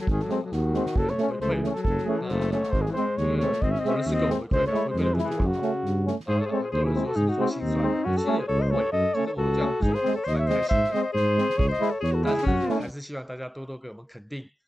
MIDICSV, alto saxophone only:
0, 0, Header, 1, 2, 480
1, 0, Start_track
1, 0, Tempo, 444444
1, 79, Time_signature, 2, 2, 24, 8
1, 7279, Tempo, 440852
1, 14012, End_track
2, 0, Start_track
2, 0, Title_t, "Alto saxophone"
2, 0, Program_c, 0, 65
2, 3, Note_on_c, 0, 54, 72
2, 89, Note_off_c, 0, 54, 0
2, 101, Note_on_c, 0, 51, 73
2, 250, Note_on_c, 0, 54, 58
2, 266, Note_off_c, 0, 51, 0
2, 463, Note_off_c, 0, 54, 0
2, 469, Note_on_c, 0, 54, 51
2, 566, Note_on_c, 0, 51, 75
2, 582, Note_off_c, 0, 54, 0
2, 1040, Note_on_c, 0, 54, 70
2, 1056, Note_off_c, 0, 51, 0
2, 1176, Note_on_c, 0, 57, 62
2, 1192, Note_off_c, 0, 54, 0
2, 1413, Note_on_c, 0, 56, 60
2, 1429, Note_off_c, 0, 57, 0
2, 1515, Note_off_c, 0, 56, 0
2, 1522, Note_on_c, 0, 57, 84
2, 1649, Note_on_c, 0, 52, 65
2, 1665, Note_off_c, 0, 57, 0
2, 1883, Note_off_c, 0, 52, 0
2, 1890, Note_on_c, 0, 54, 70
2, 1990, Note_off_c, 0, 54, 0
2, 2021, Note_on_c, 0, 54, 74
2, 2262, Note_on_c, 0, 52, 68
2, 2278, Note_off_c, 0, 54, 0
2, 2398, Note_on_c, 0, 54, 59
2, 2414, Note_off_c, 0, 52, 0
2, 2499, Note_on_c, 0, 57, 85
2, 2515, Note_off_c, 0, 54, 0
2, 2717, Note_off_c, 0, 57, 0
2, 2724, Note_on_c, 0, 57, 70
2, 2959, Note_on_c, 0, 56, 80
2, 2975, Note_off_c, 0, 57, 0
2, 3106, Note_on_c, 0, 52, 66
2, 3122, Note_off_c, 0, 56, 0
2, 3206, Note_off_c, 0, 52, 0
2, 3218, Note_on_c, 0, 56, 73
2, 3440, Note_off_c, 0, 56, 0
2, 3440, Note_on_c, 0, 56, 86
2, 3671, Note_off_c, 0, 56, 0
2, 3678, Note_on_c, 0, 57, 72
2, 3919, Note_on_c, 0, 60, 71
2, 3935, Note_off_c, 0, 57, 0
2, 4010, Note_on_c, 0, 61, 68
2, 4026, Note_off_c, 0, 60, 0
2, 4098, Note_on_c, 0, 60, 63
2, 4114, Note_off_c, 0, 61, 0
2, 4190, Note_on_c, 0, 61, 70
2, 4206, Note_off_c, 0, 60, 0
2, 4292, Note_on_c, 0, 60, 70
2, 4309, Note_off_c, 0, 61, 0
2, 4391, Note_on_c, 0, 61, 62
2, 4407, Note_off_c, 0, 60, 0
2, 4446, Note_on_c, 0, 60, 84
2, 4462, Note_off_c, 0, 61, 0
2, 4633, Note_off_c, 0, 60, 0
2, 4903, Note_on_c, 0, 56, 86
2, 5014, Note_off_c, 0, 56, 0
2, 5036, Note_on_c, 0, 57, 71
2, 5247, Note_off_c, 0, 57, 0
2, 5285, Note_on_c, 0, 56, 66
2, 5370, Note_off_c, 0, 56, 0
2, 5398, Note_on_c, 0, 56, 81
2, 5529, Note_on_c, 0, 52, 53
2, 5545, Note_off_c, 0, 56, 0
2, 5619, Note_off_c, 0, 52, 0
2, 5647, Note_on_c, 0, 52, 68
2, 5887, Note_on_c, 0, 49, 69
2, 5903, Note_off_c, 0, 52, 0
2, 6582, Note_off_c, 0, 49, 0
2, 6787, Note_on_c, 0, 68, 74
2, 6924, Note_on_c, 0, 69, 71
2, 6940, Note_off_c, 0, 68, 0
2, 6976, Note_on_c, 0, 68, 56
2, 6993, Note_off_c, 0, 69, 0
2, 7032, Note_on_c, 0, 69, 56
2, 7048, Note_off_c, 0, 68, 0
2, 7146, Note_off_c, 0, 69, 0
2, 7153, Note_on_c, 0, 68, 59
2, 7242, Note_off_c, 0, 68, 0
2, 7249, Note_on_c, 0, 68, 67
2, 7380, Note_off_c, 0, 68, 0
2, 7386, Note_on_c, 0, 64, 63
2, 7620, Note_on_c, 0, 66, 66
2, 7637, Note_off_c, 0, 64, 0
2, 7729, Note_on_c, 0, 63, 74
2, 7745, Note_off_c, 0, 66, 0
2, 7850, Note_off_c, 0, 63, 0
2, 7850, Note_on_c, 0, 63, 61
2, 8091, Note_on_c, 0, 61, 63
2, 8107, Note_off_c, 0, 63, 0
2, 8211, Note_on_c, 0, 60, 75
2, 8228, Note_off_c, 0, 61, 0
2, 8686, Note_on_c, 0, 61, 67
2, 8702, Note_off_c, 0, 60, 0
2, 8831, Note_on_c, 0, 66, 60
2, 8847, Note_off_c, 0, 61, 0
2, 9072, Note_on_c, 0, 68, 62
2, 9088, Note_off_c, 0, 66, 0
2, 9169, Note_off_c, 0, 68, 0
2, 9175, Note_on_c, 0, 69, 84
2, 9323, Note_on_c, 0, 72, 57
2, 9340, Note_off_c, 0, 69, 0
2, 9420, Note_on_c, 0, 69, 80
2, 9436, Note_off_c, 0, 72, 0
2, 9649, Note_off_c, 0, 69, 0
2, 9656, Note_on_c, 0, 69, 82
2, 9892, Note_off_c, 0, 69, 0
2, 9892, Note_on_c, 0, 69, 70
2, 10023, Note_off_c, 0, 69, 0
2, 10029, Note_on_c, 0, 69, 70
2, 10083, Note_off_c, 0, 69, 0
2, 10144, Note_on_c, 0, 66, 81
2, 10631, Note_on_c, 0, 63, 76
2, 10648, Note_off_c, 0, 66, 0
2, 10752, Note_on_c, 0, 68, 71
2, 10768, Note_off_c, 0, 63, 0
2, 10984, Note_off_c, 0, 68, 0
2, 10991, Note_on_c, 0, 69, 74
2, 11092, Note_on_c, 0, 72, 77
2, 11108, Note_off_c, 0, 69, 0
2, 11210, Note_off_c, 0, 72, 0
2, 11217, Note_on_c, 0, 73, 61
2, 11326, Note_on_c, 0, 72, 85
2, 11343, Note_off_c, 0, 73, 0
2, 11563, Note_off_c, 0, 72, 0
2, 11570, Note_on_c, 0, 72, 83
2, 11805, Note_off_c, 0, 72, 0
2, 11805, Note_on_c, 0, 72, 76
2, 11935, Note_off_c, 0, 72, 0
2, 11942, Note_on_c, 0, 72, 65
2, 12047, Note_off_c, 0, 72, 0
2, 12054, Note_on_c, 0, 68, 86
2, 12542, Note_off_c, 0, 68, 0
2, 12542, Note_on_c, 0, 68, 87
2, 12650, Note_off_c, 0, 68, 0
2, 12657, Note_on_c, 0, 72, 79
2, 12893, Note_on_c, 0, 69, 68
2, 12909, Note_off_c, 0, 72, 0
2, 13003, Note_off_c, 0, 69, 0
2, 13010, Note_on_c, 0, 68, 81
2, 13132, Note_on_c, 0, 66, 69
2, 13149, Note_off_c, 0, 68, 0
2, 13260, Note_on_c, 0, 64, 75
2, 13276, Note_off_c, 0, 66, 0
2, 13463, Note_off_c, 0, 64, 0
2, 13469, Note_on_c, 0, 61, 81
2, 13937, Note_off_c, 0, 61, 0
2, 14012, End_track
0, 0, End_of_file